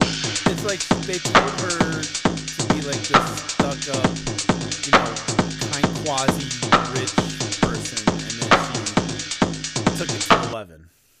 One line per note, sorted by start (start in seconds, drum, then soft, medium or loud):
0.01 kick loud
0.01 closed hi-hat medium
0.01 crash loud
0.01 ride medium
0.01 shaker medium
0.13 closed hi-hat medium
0.13 shaker soft
0.24 mid tom medium
0.24 open hi-hat loud
0.36 closed hi-hat medium
0.36 shaker medium
0.46 kick loud
0.46 closed hi-hat medium
0.46 ride medium
0.46 shaker medium
0.58 closed hi-hat medium
0.58 mid tom medium
0.58 shaker soft
0.69 open hi-hat loud
0.80 closed hi-hat medium
0.80 shaker medium
0.91 kick loud
0.91 closed hi-hat medium
0.91 mid tom medium
0.91 ride medium
0.91 shaker soft
1.03 closed hi-hat medium
1.03 shaker soft
1.13 open hi-hat loud
1.25 closed hi-hat medium
1.25 mid tom medium
1.25 shaker medium
1.36 kick loud
1.36 clap loud
1.36 closed hi-hat medium
1.36 ride medium
1.36 shaker medium
1.48 closed hi-hat medium
1.48 shaker soft
1.58 mid tom medium
1.58 open hi-hat loud
1.70 closed hi-hat medium
1.70 shaker medium
1.80 kick loud
1.80 closed hi-hat medium
1.80 ride medium
1.80 shaker medium
1.92 closed hi-hat medium
1.92 mid tom medium
1.92 shaker soft
2.03 open hi-hat loud
2.15 closed hi-hat medium
2.15 shaker medium
2.25 kick loud
2.25 closed hi-hat medium
2.25 mid tom medium
2.25 ride medium
2.25 shaker soft
2.37 closed hi-hat medium
2.37 shaker soft
2.48 open hi-hat loud
2.59 closed hi-hat medium
2.59 mid tom medium
2.59 shaker medium
2.70 kick loud
2.70 closed hi-hat medium
2.70 ride medium
2.70 shaker soft
2.82 closed hi-hat medium
2.82 shaker soft
2.92 mid tom medium
2.92 open hi-hat loud
3.04 closed hi-hat medium
3.04 shaker medium
3.15 kick loud
3.15 clap loud
3.15 closed hi-hat medium
3.15 ride medium
3.15 shaker medium
3.27 closed hi-hat medium
3.27 mid tom medium
3.27 shaker soft
3.37 open hi-hat loud
3.49 closed hi-hat medium
3.49 shaker medium
3.60 kick loud
3.60 closed hi-hat medium
3.60 mid tom medium
3.60 ride medium
3.60 shaker medium
3.71 closed hi-hat medium
3.71 shaker soft
3.82 open hi-hat loud
3.94 closed hi-hat medium
3.94 mid tom medium
3.94 shaker medium
4.04 kick loud
4.04 closed hi-hat medium
4.04 ride medium
4.04 shaker medium
4.16 closed hi-hat medium
4.16 shaker soft
4.27 mid tom medium
4.27 open hi-hat loud
4.39 closed hi-hat medium
4.39 shaker medium
4.49 kick loud
4.49 closed hi-hat medium
4.49 ride medium
4.49 shaker medium
4.61 closed hi-hat medium
4.61 mid tom medium
4.61 shaker soft
4.72 open hi-hat loud
4.83 closed hi-hat medium
4.83 shaker medium
4.94 kick loud
4.94 clap loud
4.94 closed hi-hat medium
4.94 mid tom medium
4.94 ride medium
4.94 shaker medium
5.06 closed hi-hat medium
5.06 shaker soft
5.16 open hi-hat loud
5.28 closed hi-hat medium
5.28 mid tom medium
5.28 shaker medium
5.39 kick loud
5.39 closed hi-hat medium
5.39 ride medium
5.39 shaker medium
5.51 closed hi-hat medium
5.51 shaker soft
5.61 mid tom medium
5.61 open hi-hat loud
5.73 closed hi-hat medium
5.73 shaker medium
5.83 kick loud
5.83 closed hi-hat medium
5.83 ride medium
5.83 shaker medium
5.95 closed hi-hat medium
5.95 mid tom medium
5.95 shaker soft
6.06 open hi-hat loud
6.18 closed hi-hat medium
6.18 shaker medium
6.28 kick loud
6.28 closed hi-hat medium
6.28 mid tom medium
6.28 ride medium
6.28 shaker medium
6.40 closed hi-hat medium
6.40 shaker soft
6.51 open hi-hat loud
6.63 closed hi-hat medium
6.63 mid tom medium
6.63 shaker medium
6.73 kick loud
6.73 clap loud
6.73 closed hi-hat medium
6.73 ride medium
6.73 shaker medium
6.85 closed hi-hat medium
6.85 shaker soft
6.96 mid tom medium
6.96 open hi-hat loud
7.07 closed hi-hat medium
7.07 shaker medium
7.18 kick loud
7.18 closed hi-hat medium
7.18 ride medium
7.18 shaker medium
7.30 closed hi-hat medium
7.30 shaker soft
7.40 mid tom medium
7.40 open hi-hat loud
7.52 closed hi-hat medium
7.52 shaker medium
7.63 kick loud
7.63 closed hi-hat medium
7.63 ride medium
7.63 shaker medium
7.75 closed hi-hat medium
7.75 mid tom medium
7.75 shaker soft
7.85 open hi-hat loud
7.97 closed hi-hat medium
7.97 shaker medium
8.07 kick loud
8.07 closed hi-hat medium
8.07 mid tom medium
8.07 ride medium
8.07 shaker medium
8.19 closed hi-hat medium
8.19 shaker soft
8.30 open hi-hat loud
8.42 closed hi-hat medium
8.42 mid tom medium
8.42 shaker medium
8.52 kick loud
8.52 clap loud
8.52 closed hi-hat medium
8.52 ride medium
8.52 shaker medium
8.64 closed hi-hat medium
8.64 shaker soft
8.75 mid tom medium
8.75 open hi-hat loud
8.86 closed hi-hat medium
8.86 shaker medium
8.97 kick loud
8.97 closed hi-hat medium
8.97 ride medium
8.97 shaker medium
9.09 closed hi-hat medium
9.09 mid tom medium
9.09 shaker soft
9.19 open hi-hat loud
9.31 closed hi-hat medium
9.31 shaker medium
9.42 kick loud
9.42 closed hi-hat medium
9.42 mid tom medium
9.42 ride medium
9.42 shaker medium
9.54 closed hi-hat medium
9.54 shaker soft
9.64 open hi-hat medium
9.76 closed hi-hat medium
9.76 mid tom medium
9.76 shaker medium
9.87 kick loud
9.87 closed hi-hat medium
9.87 ride medium
9.87 shaker medium
9.98 closed hi-hat medium
9.98 shaker soft
10.09 mid tom medium
10.09 open hi-hat loud
10.21 closed hi-hat medium
10.21 shaker medium
10.31 kick loud
10.31 clap loud
10.31 closed hi-hat medium
10.31 ride medium
10.31 shaker medium
10.43 closed hi-hat medium
10.43 mid tom medium
10.43 shaker soft